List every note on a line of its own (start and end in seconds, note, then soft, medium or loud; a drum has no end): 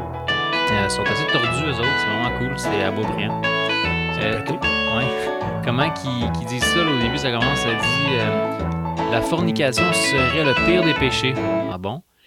0.00 0.34 E1 medium
0.00 0.65 E2 medium
0.13 0.22 B4 loud
0.13 0.22 E5 medium
0.13 0.22 G#5 loud
0.28 0.52 D3 medium
0.28 0.52 G#3 medium
0.28 0.53 B3 medium
0.28 0.51 E4 medium
0.28 0.43 B4 medium
0.28 0.54 D5 medium
0.28 0.43 E5 medium
0.52 0.68 B3 soft
0.52 0.67 E4 medium
0.52 1.08 B4 loud
0.52 0.62 B4 medium
0.52 0.62 E5 medium
0.52 0.62 G#5 medium
0.52 muted upright bass stroke medium
0.67 1.13 B1 medium
0.67 1.43 B2 medium
0.67 0.82 E5 medium
0.67 0.83 F#5 medium
0.91 1.01 B4 medium
0.91 1.01 E5 medium
0.91 1.01 B5 medium
1.06 1.30 D3 medium
1.06 1.31 G#3 loud
1.06 1.31 B3 loud
1.06 1.30 E4 loud
1.06 1.21 B4 loud
1.06 1.28 C#5 medium
1.06 1.22 E5 loud
1.06 1.22 B5 loud
1.29 1.45 E4 medium
1.29 1.40 B4 medium
1.29 1.43 D5 loud
1.29 1.41 E5 medium
1.29 1.41 G#5 medium
1.29 muted upright bass stroke medium
1.33 1.46 B3 soft
1.43 1.92 E1 loud
1.43 2.22 E2 medium
1.43 1.61 B4 medium
1.43 1.69 E5 loud
1.43 1.62 E5 medium
1.43 1.62 G#5 loud
1.69 1.80 B4 medium
1.69 1.82 C#5 loud
1.69 1.80 E5 medium
1.69 1.80 G#5 medium
1.83 2.09 D3 medium
1.83 2.10 G#3 medium
1.83 2.10 B3 medium
1.83 2.09 E4 medium
1.83 2.85 B4 medium
1.83 2.01 B4 medium
1.83 2.01 E5 medium
1.83 2.01 G#5 loud
2.10 2.25 B3 medium
2.10 2.24 E4 medium
2.10 2.19 B4 medium
2.10 2.19 E5 medium
2.10 2.20 F#5 medium
2.10 muted upright bass stroke medium
2.24 2.71 B1 medium
2.24 3.01 B2 medium
2.24 2.40 B4 medium
2.24 2.40 E5 medium
2.24 2.40 F#5 medium
2.50 2.59 B4 medium
2.50 2.59 E5 medium
2.50 2.59 B5 medium
2.63 2.88 D3 medium
2.63 2.89 G#3 medium
2.63 2.89 B3 loud
2.63 2.87 E4 loud
2.63 2.79 B4 loud
2.63 2.80 E5 loud
2.63 2.80 G#5 loud
2.88 3.04 B3 soft
2.88 3.03 E4 medium
2.88 2.98 B4 medium
2.88 2.98 E5 medium
2.88 2.98 F#5 loud
2.88 muted upright bass stroke medium
3.03 3.49 A1 medium
3.03 3.80 A2 medium
3.03 3.19 C#5 loud
3.03 3.19 E5 medium
3.03 3.19 A5 loud
3.29 3.38 C#5 medium
3.29 3.38 E5 medium
3.29 3.38 A5 loud
3.42 3.68 E3 medium
3.42 3.68 A3 medium
3.42 3.68 C#4 medium
3.42 3.67 E4 medium
3.42 3.58 C#5 medium
3.42 3.69 C#5 loud
3.42 3.58 E5 medium
3.42 3.59 B5 loud
3.68 3.83 C#4 soft
3.68 3.83 E4 medium
3.68 3.85 B4 loud
3.68 3.77 C#5 medium
3.68 3.78 E5 medium
3.68 3.78 A5 medium
3.68 muted upright bass stroke medium
3.83 4.29 E2 medium
3.83 4.21 B2 medium
3.83 4.49 A4 loud
3.83 3.98 C#5 medium
3.83 3.99 E5 medium
3.83 3.99 B5 medium
4.08 4.17 C#5 medium
4.08 4.17 E5 medium
4.08 4.17 A5 medium
4.21 4.60 C#3 medium
4.21 4.38 C#5 loud
4.21 4.38 E5 loud
4.21 4.38 F#5 loud
4.47 4.56 C#5 loud
4.47 4.56 E5 medium
4.47 4.56 A5 loud
4.47 muted upright bass stroke medium
4.61 5.07 D2 medium
4.61 4.99 D3 medium
4.61 6.03 C#5 loud
4.61 4.77 D5 loud
4.61 4.77 F#5 medium
4.61 4.77 A5 medium
4.86 4.95 D5 medium
4.86 4.96 F#5 medium
4.86 4.96 A5 medium
5.00 5.25 D3 medium
5.00 5.26 A3 medium
5.00 5.26 D4 medium
5.00 5.25 F#4 medium
5.00 5.17 D5 loud
5.00 5.17 F#5 medium
5.00 5.17 B5 loud
5.26 5.42 D4 medium
5.26 5.41 F#4 medium
5.26 5.35 D5 medium
5.26 5.35 F#5 medium
5.26 5.36 A5 medium
5.26 muted upright bass stroke medium
5.40 5.87 A1 medium
5.40 5.79 G#2 medium
5.40 5.56 D5 medium
5.40 5.56 F#5 medium
5.40 5.56 A5 medium
5.65 5.74 D5 medium
5.65 5.75 F#5 medium
5.65 5.75 G#5 medium
5.80 6.19 F#2 medium
5.80 5.96 D5 loud
5.80 5.96 F#5 loud
5.80 5.96 A5 loud
6.06 6.15 D5 loud
6.06 6.15 F#5 medium
6.06 6.15 B5 loud
6.06 muted upright bass stroke medium
6.21 6.39 E2 medium
6.21 6.97 E2 medium
6.21 6.36 B4 loud
6.21 6.36 E5 medium
6.21 6.36 G#5 loud
6.45 6.54 B4 medium
6.45 6.54 E5 medium
6.45 6.55 G#5 loud
6.45 muted upright bass stroke medium
6.60 6.82 D2 medium
6.60 6.85 D3 medium
6.60 6.85 G#3 medium
6.60 6.85 B3 medium
6.60 6.85 E4 medium
6.60 6.75 B4 medium
6.60 6.87 D5 loud
6.60 6.75 E5 medium
6.60 6.76 F#5 loud
6.86 7.01 B3 soft
6.86 7.00 E4 medium
6.86 6.94 B4 medium
6.86 7.26 B4 loud
6.86 6.94 E5 medium
6.86 6.94 B5 medium
6.99 7.22 C#2 medium
6.99 7.77 B2 medium
6.99 7.15 B4 medium
6.99 7.15 E5 medium
6.99 7.15 F#5 medium
7.24 7.33 B4 medium
7.24 7.33 E5 medium
7.24 7.34 G#5 medium
7.24 muted upright bass stroke medium
7.40 7.61 B1 medium
7.40 7.78 D3 medium
7.40 7.78 G#3 loud
7.40 7.79 B3 loud
7.40 7.79 E4 loud
7.40 7.55 B4 loud
7.40 7.68 C#5 loud
7.40 7.55 E5 loud
7.40 7.55 F#5 loud
7.65 7.73 B4 medium
7.65 7.81 D5 loud
7.65 7.74 E5 medium
7.65 7.74 G#5 medium
7.65 muted upright bass stroke medium
7.79 8.25 A1 medium
7.79 8.55 A2 medium
7.79 7.94 C#5 medium
7.79 7.94 E5 medium
7.79 7.95 A5 loud
7.83 8.08 C#5 medium
8.05 8.22 B4 loud
8.05 8.13 C#5 medium
8.05 8.13 E5 medium
8.05 8.13 A5 medium
8.19 8.43 E3 medium
8.19 8.43 A3 medium
8.19 8.44 C#4 medium
8.19 8.43 E4 loud
8.19 8.99 A4 medium
8.19 8.34 C#5 medium
8.19 8.34 E5 medium
8.19 8.35 F#5 loud
8.44 8.59 C#4 medium
8.44 8.58 E4 medium
8.44 8.53 C#5 medium
8.44 8.53 E5 medium
8.44 8.53 A5 medium
8.44 muted upright bass stroke medium
8.59 9.04 E2 loud
8.59 9.35 E2 medium
8.59 8.73 C#5 medium
8.59 8.74 E5 medium
8.59 8.74 F#5 medium
8.84 8.92 C#5 medium
8.84 8.92 E5 medium
8.84 8.93 A5 medium
8.97 9.21 E3 medium
8.97 9.22 A3 medium
8.97 9.22 C#4 loud
8.97 9.22 E4 loud
8.97 9.13 C#5 loud
8.97 9.13 E5 loud
8.97 9.13 A5 loud
9.23 9.38 C#4 soft
9.23 9.37 E4 medium
9.23 9.31 C#5 medium
9.23 9.32 E5 medium
9.23 9.32 A5 loud
9.23 muted upright bass stroke medium
9.38 10.14 A2 medium
9.38 9.62 A2 medium
9.63 muted upright bass stroke medium
9.76 10.01 F#2 loud
9.76 10.01 E3 medium
9.76 10.01 A3 medium
9.76 10.02 C#4 medium
9.76 10.02 E4 medium
9.76 9.90 E5 loud
9.92 10.04 C#5 medium
10.03 10.18 C#4 soft
10.03 10.16 E4 medium
10.03 10.16 B4 medium
10.03 muted upright bass stroke medium
10.16 10.41 E2 medium
10.16 10.93 E2 medium
10.16 10.30 E5 medium
10.30 10.43 C#5 medium
10.42 10.57 B4 medium
10.42 muted upright bass stroke medium
10.55 10.81 D2 medium
10.55 10.80 E3 medium
10.55 10.80 A3 loud
10.55 10.81 C#4 loud
10.55 10.80 E4 loud
10.55 10.69 E5 medium
10.69 10.82 C#5 medium
10.81 10.96 C#4 soft
10.81 10.95 E4 medium
10.81 10.96 B4 medium
10.96 11.21 C#2 medium
10.96 11.72 A2 medium
10.96 11.72 A4 loud
11.22 muted upright bass stroke medium
11.35 11.60 F#1 loud
11.35 11.59 E3 medium
11.35 11.60 A3 medium
11.35 11.60 C#4 medium
11.35 11.58 E4 medium
11.60 11.72 C#4 soft
11.60 11.72 E4 medium
11.60 muted upright bass stroke medium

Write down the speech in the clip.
Euh, sont assez tordus, eux autres. C'est vraiment cool. C'était à Beaubriand. Euh? Ouais. Comment qu'ils disent ça là, au début, ça commence, ça dit euh, La fornication serait le pire des péchés. Ah bon?